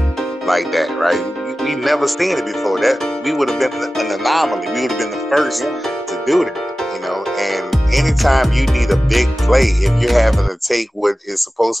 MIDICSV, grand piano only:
0, 0, Header, 1, 2, 480
1, 0, Start_track
1, 0, Tempo, 472441
1, 174, Time_signature, 4, 2, 24, 8
1, 10648, End_track
2, 0, Start_track
2, 0, Title_t, "Grand piano"
2, 0, Program_c, 0, 0
2, 171, Note_on_c, 0, 60, 113
2, 174, Note_on_c, 0, 63, 105
2, 174, Note_on_c, 0, 67, 103
2, 176, Note_on_c, 0, 70, 98
2, 177, Note_on_c, 0, 72, 125
2, 313, Note_off_c, 0, 60, 0
2, 314, Note_off_c, 0, 63, 0
2, 315, Note_off_c, 0, 67, 0
2, 316, Note_off_c, 0, 70, 0
2, 316, Note_off_c, 0, 72, 0
2, 412, Note_on_c, 0, 60, 85
2, 414, Note_on_c, 0, 63, 77
2, 415, Note_on_c, 0, 67, 77
2, 417, Note_on_c, 0, 70, 77
2, 417, Note_on_c, 0, 75, 98
2, 554, Note_off_c, 0, 60, 0
2, 555, Note_off_c, 0, 63, 0
2, 555, Note_off_c, 0, 67, 0
2, 556, Note_off_c, 0, 70, 0
2, 556, Note_off_c, 0, 75, 0
2, 652, Note_on_c, 0, 60, 88
2, 654, Note_on_c, 0, 63, 80
2, 655, Note_on_c, 0, 67, 81
2, 657, Note_on_c, 0, 70, 80
2, 658, Note_on_c, 0, 75, 95
2, 794, Note_off_c, 0, 60, 0
2, 794, Note_off_c, 0, 63, 0
2, 795, Note_off_c, 0, 67, 0
2, 796, Note_off_c, 0, 70, 0
2, 796, Note_off_c, 0, 75, 0
2, 893, Note_on_c, 0, 60, 87
2, 894, Note_on_c, 0, 63, 81
2, 896, Note_on_c, 0, 67, 78
2, 898, Note_on_c, 0, 70, 82
2, 898, Note_on_c, 0, 72, 99
2, 1034, Note_off_c, 0, 60, 0
2, 1035, Note_off_c, 0, 63, 0
2, 1035, Note_off_c, 0, 67, 0
2, 1036, Note_off_c, 0, 70, 0
2, 1037, Note_off_c, 0, 72, 0
2, 1133, Note_on_c, 0, 60, 119
2, 1135, Note_on_c, 0, 63, 105
2, 1135, Note_on_c, 0, 67, 103
2, 1136, Note_on_c, 0, 70, 103
2, 1138, Note_on_c, 0, 72, 127
2, 1274, Note_off_c, 0, 60, 0
2, 1275, Note_off_c, 0, 63, 0
2, 1275, Note_off_c, 0, 67, 0
2, 1276, Note_off_c, 0, 70, 0
2, 1277, Note_off_c, 0, 72, 0
2, 1373, Note_on_c, 0, 60, 87
2, 1374, Note_on_c, 0, 63, 76
2, 1375, Note_on_c, 0, 67, 78
2, 1376, Note_on_c, 0, 70, 80
2, 1378, Note_on_c, 0, 72, 88
2, 1514, Note_off_c, 0, 60, 0
2, 1515, Note_off_c, 0, 63, 0
2, 1515, Note_off_c, 0, 67, 0
2, 1516, Note_off_c, 0, 70, 0
2, 1517, Note_off_c, 0, 72, 0
2, 1612, Note_on_c, 0, 60, 110
2, 1613, Note_on_c, 0, 63, 99
2, 1614, Note_on_c, 0, 67, 103
2, 1615, Note_on_c, 0, 70, 97
2, 1616, Note_on_c, 0, 72, 115
2, 1753, Note_off_c, 0, 60, 0
2, 1754, Note_off_c, 0, 63, 0
2, 1755, Note_off_c, 0, 67, 0
2, 1755, Note_off_c, 0, 70, 0
2, 1755, Note_off_c, 0, 72, 0
2, 1851, Note_on_c, 0, 62, 98
2, 1851, Note_on_c, 0, 65, 88
2, 1853, Note_on_c, 0, 69, 85
2, 1855, Note_on_c, 0, 70, 83
2, 1856, Note_on_c, 0, 74, 103
2, 2236, Note_off_c, 0, 62, 0
2, 2236, Note_off_c, 0, 65, 0
2, 2237, Note_off_c, 0, 69, 0
2, 2238, Note_off_c, 0, 70, 0
2, 2239, Note_off_c, 0, 74, 0
2, 2332, Note_on_c, 0, 62, 84
2, 2333, Note_on_c, 0, 65, 80
2, 2334, Note_on_c, 0, 69, 83
2, 2335, Note_on_c, 0, 70, 77
2, 2337, Note_on_c, 0, 74, 94
2, 2473, Note_off_c, 0, 62, 0
2, 2474, Note_off_c, 0, 65, 0
2, 2475, Note_off_c, 0, 69, 0
2, 2475, Note_off_c, 0, 70, 0
2, 2476, Note_off_c, 0, 74, 0
2, 2573, Note_on_c, 0, 62, 91
2, 2574, Note_on_c, 0, 65, 79
2, 2576, Note_on_c, 0, 69, 85
2, 2577, Note_on_c, 0, 70, 83
2, 2577, Note_on_c, 0, 74, 96
2, 2714, Note_off_c, 0, 62, 0
2, 2715, Note_off_c, 0, 65, 0
2, 2715, Note_off_c, 0, 69, 0
2, 2716, Note_off_c, 0, 70, 0
2, 2716, Note_off_c, 0, 74, 0
2, 2811, Note_on_c, 0, 62, 88
2, 2812, Note_on_c, 0, 65, 83
2, 2813, Note_on_c, 0, 69, 86
2, 2815, Note_on_c, 0, 70, 83
2, 2816, Note_on_c, 0, 74, 100
2, 2953, Note_off_c, 0, 62, 0
2, 2953, Note_off_c, 0, 65, 0
2, 2954, Note_off_c, 0, 69, 0
2, 2955, Note_off_c, 0, 70, 0
2, 2955, Note_off_c, 0, 74, 0
2, 3050, Note_on_c, 0, 62, 114
2, 3051, Note_on_c, 0, 65, 108
2, 3052, Note_on_c, 0, 69, 106
2, 3055, Note_on_c, 0, 70, 105
2, 3056, Note_on_c, 0, 74, 126
2, 3193, Note_off_c, 0, 62, 0
2, 3193, Note_off_c, 0, 65, 0
2, 3194, Note_off_c, 0, 69, 0
2, 3195, Note_off_c, 0, 70, 0
2, 3196, Note_off_c, 0, 74, 0
2, 3290, Note_on_c, 0, 62, 85
2, 3291, Note_on_c, 0, 65, 77
2, 3293, Note_on_c, 0, 69, 74
2, 3294, Note_on_c, 0, 70, 80
2, 3295, Note_on_c, 0, 74, 90
2, 3433, Note_off_c, 0, 62, 0
2, 3433, Note_off_c, 0, 65, 0
2, 3434, Note_off_c, 0, 69, 0
2, 3434, Note_off_c, 0, 70, 0
2, 3435, Note_off_c, 0, 74, 0
2, 3532, Note_on_c, 0, 62, 112
2, 3533, Note_on_c, 0, 65, 102
2, 3534, Note_on_c, 0, 69, 102
2, 3535, Note_on_c, 0, 70, 102
2, 3537, Note_on_c, 0, 74, 126
2, 3674, Note_off_c, 0, 62, 0
2, 3674, Note_off_c, 0, 65, 0
2, 3674, Note_off_c, 0, 69, 0
2, 3675, Note_off_c, 0, 70, 0
2, 3676, Note_off_c, 0, 74, 0
2, 3770, Note_on_c, 0, 62, 89
2, 3772, Note_on_c, 0, 65, 83
2, 3773, Note_on_c, 0, 69, 80
2, 3774, Note_on_c, 0, 70, 86
2, 3775, Note_on_c, 0, 74, 98
2, 3912, Note_off_c, 0, 62, 0
2, 3914, Note_off_c, 0, 65, 0
2, 3914, Note_off_c, 0, 69, 0
2, 3914, Note_off_c, 0, 70, 0
2, 3915, Note_off_c, 0, 74, 0
2, 4011, Note_on_c, 0, 63, 119
2, 4012, Note_on_c, 0, 65, 102
2, 4015, Note_on_c, 0, 69, 102
2, 4015, Note_on_c, 0, 72, 99
2, 4017, Note_on_c, 0, 75, 119
2, 4153, Note_off_c, 0, 63, 0
2, 4154, Note_off_c, 0, 65, 0
2, 4155, Note_off_c, 0, 69, 0
2, 4155, Note_off_c, 0, 72, 0
2, 4156, Note_off_c, 0, 75, 0
2, 4252, Note_on_c, 0, 63, 91
2, 4254, Note_on_c, 0, 65, 78
2, 4256, Note_on_c, 0, 69, 85
2, 4257, Note_on_c, 0, 72, 83
2, 4258, Note_on_c, 0, 75, 97
2, 4394, Note_off_c, 0, 63, 0
2, 4395, Note_off_c, 0, 65, 0
2, 4396, Note_off_c, 0, 69, 0
2, 4396, Note_off_c, 0, 72, 0
2, 4396, Note_off_c, 0, 75, 0
2, 4492, Note_on_c, 0, 63, 91
2, 4493, Note_on_c, 0, 65, 84
2, 4495, Note_on_c, 0, 69, 86
2, 4496, Note_on_c, 0, 72, 86
2, 4497, Note_on_c, 0, 77, 97
2, 4634, Note_off_c, 0, 63, 0
2, 4634, Note_off_c, 0, 65, 0
2, 4635, Note_off_c, 0, 69, 0
2, 4635, Note_off_c, 0, 72, 0
2, 4636, Note_off_c, 0, 77, 0
2, 4731, Note_on_c, 0, 63, 90
2, 4733, Note_on_c, 0, 65, 80
2, 4734, Note_on_c, 0, 69, 83
2, 4736, Note_on_c, 0, 72, 81
2, 4736, Note_on_c, 0, 75, 103
2, 4873, Note_off_c, 0, 63, 0
2, 4874, Note_off_c, 0, 65, 0
2, 4874, Note_off_c, 0, 69, 0
2, 4875, Note_off_c, 0, 72, 0
2, 4876, Note_off_c, 0, 75, 0
2, 4969, Note_on_c, 0, 63, 112
2, 4970, Note_on_c, 0, 65, 106
2, 4971, Note_on_c, 0, 69, 108
2, 4974, Note_on_c, 0, 72, 105
2, 4975, Note_on_c, 0, 75, 127
2, 5112, Note_off_c, 0, 63, 0
2, 5113, Note_off_c, 0, 65, 0
2, 5113, Note_off_c, 0, 69, 0
2, 5114, Note_off_c, 0, 72, 0
2, 5115, Note_off_c, 0, 75, 0
2, 5210, Note_on_c, 0, 63, 87
2, 5212, Note_on_c, 0, 65, 78
2, 5213, Note_on_c, 0, 69, 76
2, 5214, Note_on_c, 0, 72, 76
2, 5215, Note_on_c, 0, 75, 95
2, 5353, Note_off_c, 0, 63, 0
2, 5353, Note_off_c, 0, 65, 0
2, 5354, Note_off_c, 0, 69, 0
2, 5355, Note_off_c, 0, 72, 0
2, 5355, Note_off_c, 0, 75, 0
2, 5450, Note_on_c, 0, 63, 110
2, 5452, Note_on_c, 0, 65, 102
2, 5453, Note_on_c, 0, 69, 104
2, 5454, Note_on_c, 0, 72, 105
2, 5456, Note_on_c, 0, 74, 127
2, 5593, Note_off_c, 0, 63, 0
2, 5594, Note_off_c, 0, 65, 0
2, 5594, Note_off_c, 0, 69, 0
2, 5595, Note_off_c, 0, 72, 0
2, 5595, Note_off_c, 0, 74, 0
2, 5692, Note_on_c, 0, 63, 93
2, 5693, Note_on_c, 0, 65, 86
2, 5695, Note_on_c, 0, 69, 83
2, 5695, Note_on_c, 0, 72, 84
2, 5697, Note_on_c, 0, 75, 99
2, 5833, Note_off_c, 0, 63, 0
2, 5834, Note_off_c, 0, 65, 0
2, 5835, Note_off_c, 0, 69, 0
2, 5835, Note_off_c, 0, 72, 0
2, 5836, Note_off_c, 0, 75, 0
2, 5932, Note_on_c, 0, 65, 112
2, 5932, Note_on_c, 0, 67, 105
2, 5934, Note_on_c, 0, 69, 101
2, 5935, Note_on_c, 0, 70, 105
2, 5937, Note_on_c, 0, 74, 127
2, 6073, Note_off_c, 0, 65, 0
2, 6073, Note_off_c, 0, 67, 0
2, 6075, Note_off_c, 0, 69, 0
2, 6075, Note_off_c, 0, 70, 0
2, 6076, Note_off_c, 0, 74, 0
2, 6172, Note_on_c, 0, 65, 89
2, 6173, Note_on_c, 0, 67, 78
2, 6174, Note_on_c, 0, 69, 78
2, 6175, Note_on_c, 0, 70, 82
2, 6176, Note_on_c, 0, 74, 101
2, 6313, Note_off_c, 0, 65, 0
2, 6314, Note_off_c, 0, 67, 0
2, 6315, Note_off_c, 0, 69, 0
2, 6315, Note_off_c, 0, 70, 0
2, 6316, Note_off_c, 0, 74, 0
2, 6413, Note_on_c, 0, 65, 92
2, 6414, Note_on_c, 0, 67, 83
2, 6416, Note_on_c, 0, 69, 79
2, 6417, Note_on_c, 0, 70, 79
2, 6418, Note_on_c, 0, 74, 102
2, 6554, Note_off_c, 0, 65, 0
2, 6555, Note_off_c, 0, 67, 0
2, 6556, Note_off_c, 0, 69, 0
2, 6556, Note_off_c, 0, 70, 0
2, 6557, Note_off_c, 0, 74, 0
2, 6653, Note_on_c, 0, 65, 90
2, 6654, Note_on_c, 0, 67, 80
2, 6656, Note_on_c, 0, 69, 82
2, 6656, Note_on_c, 0, 70, 81
2, 6658, Note_on_c, 0, 74, 99
2, 6794, Note_off_c, 0, 65, 0
2, 6795, Note_off_c, 0, 67, 0
2, 6796, Note_off_c, 0, 69, 0
2, 6796, Note_off_c, 0, 70, 0
2, 6797, Note_off_c, 0, 74, 0
2, 6891, Note_on_c, 0, 65, 112
2, 6892, Note_on_c, 0, 67, 102
2, 6893, Note_on_c, 0, 69, 103
2, 6895, Note_on_c, 0, 70, 102
2, 6896, Note_on_c, 0, 72, 122
2, 7033, Note_off_c, 0, 65, 0
2, 7034, Note_off_c, 0, 67, 0
2, 7034, Note_off_c, 0, 69, 0
2, 7035, Note_off_c, 0, 70, 0
2, 7036, Note_off_c, 0, 72, 0
2, 7131, Note_on_c, 0, 65, 83
2, 7132, Note_on_c, 0, 67, 75
2, 7134, Note_on_c, 0, 69, 81
2, 7135, Note_on_c, 0, 70, 75
2, 7136, Note_on_c, 0, 74, 94
2, 7273, Note_off_c, 0, 65, 0
2, 7273, Note_off_c, 0, 67, 0
2, 7274, Note_off_c, 0, 69, 0
2, 7275, Note_off_c, 0, 70, 0
2, 7276, Note_off_c, 0, 74, 0
2, 7369, Note_on_c, 0, 65, 106
2, 7371, Note_on_c, 0, 67, 101
2, 7372, Note_on_c, 0, 69, 97
2, 7373, Note_on_c, 0, 70, 103
2, 7374, Note_on_c, 0, 72, 116
2, 7512, Note_off_c, 0, 65, 0
2, 7513, Note_off_c, 0, 67, 0
2, 7514, Note_off_c, 0, 69, 0
2, 7514, Note_off_c, 0, 70, 0
2, 7515, Note_off_c, 0, 72, 0
2, 7611, Note_on_c, 0, 65, 86
2, 7612, Note_on_c, 0, 67, 80
2, 7613, Note_on_c, 0, 69, 85
2, 7614, Note_on_c, 0, 70, 79
2, 7616, Note_on_c, 0, 74, 100
2, 7753, Note_off_c, 0, 65, 0
2, 7753, Note_off_c, 0, 67, 0
2, 7754, Note_off_c, 0, 69, 0
2, 7755, Note_off_c, 0, 70, 0
2, 7755, Note_off_c, 0, 74, 0
2, 7848, Note_on_c, 0, 63, 113
2, 7849, Note_on_c, 0, 67, 103
2, 7851, Note_on_c, 0, 70, 99
2, 7853, Note_on_c, 0, 72, 105
2, 7854, Note_on_c, 0, 75, 121
2, 7992, Note_off_c, 0, 63, 0
2, 7992, Note_off_c, 0, 67, 0
2, 7993, Note_off_c, 0, 70, 0
2, 7994, Note_off_c, 0, 72, 0
2, 7994, Note_off_c, 0, 75, 0
2, 8091, Note_on_c, 0, 63, 90
2, 8092, Note_on_c, 0, 67, 81
2, 8093, Note_on_c, 0, 70, 80
2, 8094, Note_on_c, 0, 72, 79
2, 8096, Note_on_c, 0, 77, 96
2, 8233, Note_off_c, 0, 63, 0
2, 8234, Note_off_c, 0, 67, 0
2, 8234, Note_off_c, 0, 70, 0
2, 8235, Note_off_c, 0, 72, 0
2, 8236, Note_off_c, 0, 77, 0
2, 8332, Note_on_c, 0, 63, 91
2, 8333, Note_on_c, 0, 67, 81
2, 8334, Note_on_c, 0, 70, 82
2, 8336, Note_on_c, 0, 72, 83
2, 8336, Note_on_c, 0, 75, 93
2, 8473, Note_off_c, 0, 63, 0
2, 8474, Note_off_c, 0, 67, 0
2, 8474, Note_off_c, 0, 70, 0
2, 8476, Note_off_c, 0, 72, 0
2, 8476, Note_off_c, 0, 75, 0
2, 8571, Note_on_c, 0, 63, 87
2, 8572, Note_on_c, 0, 67, 78
2, 8573, Note_on_c, 0, 70, 84
2, 8575, Note_on_c, 0, 72, 78
2, 8576, Note_on_c, 0, 75, 98
2, 8713, Note_off_c, 0, 63, 0
2, 8714, Note_off_c, 0, 67, 0
2, 8714, Note_off_c, 0, 70, 0
2, 8715, Note_off_c, 0, 72, 0
2, 8715, Note_off_c, 0, 75, 0
2, 8812, Note_on_c, 0, 63, 115
2, 8813, Note_on_c, 0, 67, 105
2, 8813, Note_on_c, 0, 70, 100
2, 8816, Note_on_c, 0, 72, 106
2, 8817, Note_on_c, 0, 74, 126
2, 8954, Note_off_c, 0, 63, 0
2, 8954, Note_off_c, 0, 67, 0
2, 8954, Note_off_c, 0, 70, 0
2, 8955, Note_off_c, 0, 72, 0
2, 8956, Note_off_c, 0, 74, 0
2, 9054, Note_on_c, 0, 63, 85
2, 9055, Note_on_c, 0, 67, 77
2, 9056, Note_on_c, 0, 70, 76
2, 9057, Note_on_c, 0, 72, 81
2, 9059, Note_on_c, 0, 74, 94
2, 9194, Note_off_c, 0, 63, 0
2, 9195, Note_off_c, 0, 67, 0
2, 9195, Note_off_c, 0, 70, 0
2, 9196, Note_off_c, 0, 72, 0
2, 9197, Note_off_c, 0, 74, 0
2, 9291, Note_on_c, 0, 63, 114
2, 9293, Note_on_c, 0, 67, 104
2, 9294, Note_on_c, 0, 70, 100
2, 9295, Note_on_c, 0, 72, 99
2, 9297, Note_on_c, 0, 75, 116
2, 9433, Note_off_c, 0, 63, 0
2, 9434, Note_off_c, 0, 67, 0
2, 9435, Note_off_c, 0, 70, 0
2, 9435, Note_off_c, 0, 72, 0
2, 9436, Note_off_c, 0, 75, 0
2, 9531, Note_on_c, 0, 62, 97
2, 9532, Note_on_c, 0, 65, 89
2, 9533, Note_on_c, 0, 69, 86
2, 9535, Note_on_c, 0, 70, 86
2, 9537, Note_on_c, 0, 74, 102
2, 9916, Note_off_c, 0, 62, 0
2, 9917, Note_off_c, 0, 65, 0
2, 9918, Note_off_c, 0, 69, 0
2, 9918, Note_off_c, 0, 70, 0
2, 9919, Note_off_c, 0, 74, 0
2, 10009, Note_on_c, 0, 62, 87
2, 10011, Note_on_c, 0, 65, 77
2, 10012, Note_on_c, 0, 69, 84
2, 10013, Note_on_c, 0, 70, 81
2, 10014, Note_on_c, 0, 74, 95
2, 10152, Note_off_c, 0, 62, 0
2, 10153, Note_off_c, 0, 65, 0
2, 10154, Note_off_c, 0, 69, 0
2, 10154, Note_off_c, 0, 70, 0
2, 10155, Note_off_c, 0, 74, 0
2, 10249, Note_on_c, 0, 62, 89
2, 10250, Note_on_c, 0, 65, 81
2, 10252, Note_on_c, 0, 69, 83
2, 10253, Note_on_c, 0, 70, 81
2, 10255, Note_on_c, 0, 77, 100
2, 10392, Note_off_c, 0, 62, 0
2, 10393, Note_off_c, 0, 65, 0
2, 10394, Note_off_c, 0, 69, 0
2, 10394, Note_off_c, 0, 70, 0
2, 10395, Note_off_c, 0, 77, 0
2, 10490, Note_on_c, 0, 62, 90
2, 10492, Note_on_c, 0, 65, 82
2, 10493, Note_on_c, 0, 69, 82
2, 10493, Note_on_c, 0, 70, 80
2, 10495, Note_on_c, 0, 74, 99
2, 10633, Note_off_c, 0, 62, 0
2, 10633, Note_off_c, 0, 65, 0
2, 10634, Note_off_c, 0, 69, 0
2, 10634, Note_off_c, 0, 70, 0
2, 10635, Note_off_c, 0, 74, 0
2, 10648, End_track
0, 0, End_of_file